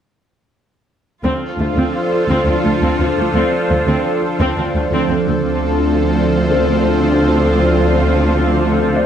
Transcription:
1.23 D2 F3 C4 D4 F4 A4 C5
1.59 D2 A3 F4 F5
1.76 D2 C4
2.29 D2 C4
2.47 D2 C4
2.64 D2 A3
2.81 D2 C4
2.99 D2 C4 C5
3.17 D2 A3
3.34 D2 C4
3.69 D2 A3
3.87 D2 C4
4.40 D2 C4
4.57 D2 C4
4.75 D2 A3
4.92 D2 C4
5.10 D2 C4
5.27 D2 A3
5.43 D2 F3 C4 D4 F4 A4 C5
6.51 A3 A4
8.96 D5

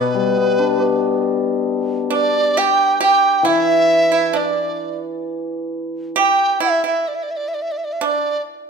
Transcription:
Already playing: B2 B3 B4
0.14 G3
0.37 B3
0.59 D4
0.80 G4
2.10 D4 D5
2.57 G4 G5
3.00 G4 G5
3.43 E3 E4 E5
4.12 E4
4.33 D4 D5
6.16 G4 G5
6.60 E4 E5
6.84 E4 E5
7.08 D5
7.15 E5
7.23 D5
7.31 E5
7.36 D5
7.48 E5
7.54 D5
7.62 E5
7.71 D5
7.77 E5
7.84 D5
7.93 E5
8.01 D4 D5

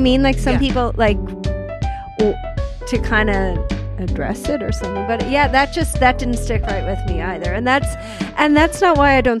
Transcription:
Already playing: E1
0.33 closed hi-hat
0.55 kick
0.69 F#1, snare, closed hi-hat
1.07 F#3 G3 D4, kick, closed hi-hat
1.31 muted upright bass stroke
1.44 G1 D5, kick, closed hi-hat
1.69 E5
1.82 G5, kick, closed hi-hat
2.06 muted upright bass stroke
2.19 E1 F#5, snare, closed hi-hat
2.44 E5
2.57 C#5, kick, open hi-hat
2.81 B4
2.95 E1 G3 B3 C#4 A4, kick, closed hi-hat
3.18 B4
3.33 A4, closed hi-hat
3.55 C#5, kick
3.70 G1, snare, closed hi-hat
4.08 G3 B3 C#4, kick, closed hi-hat
4.31 muted upright bass stroke
4.44 E2 E5, closed hi-hat
4.69 kick
4.81 B4, closed hi-hat
4.95 G5
5.20 D#1 F#5, snare, closed hi-hat
5.44 E5, kick, snare
5.59 open hi-hat
5.81 kick, closed hi-hat
5.93 E1 D5, kick, closed hi-hat
6.33 closed hi-hat
6.55 kick
6.63 F5
6.67 F#1 F#5, snare, closed hi-hat
7.06 G3 D4 F#4, kick, closed hi-hat
7.31 muted upright bass stroke
7.43 G1 D5, kick, closed hi-hat
7.81 E5, kick, closed hi-hat
8.20 D#1, snare, closed hi-hat
8.56 D5, kick, open hi-hat
8.94 E1 C#5, kick, closed hi-hat

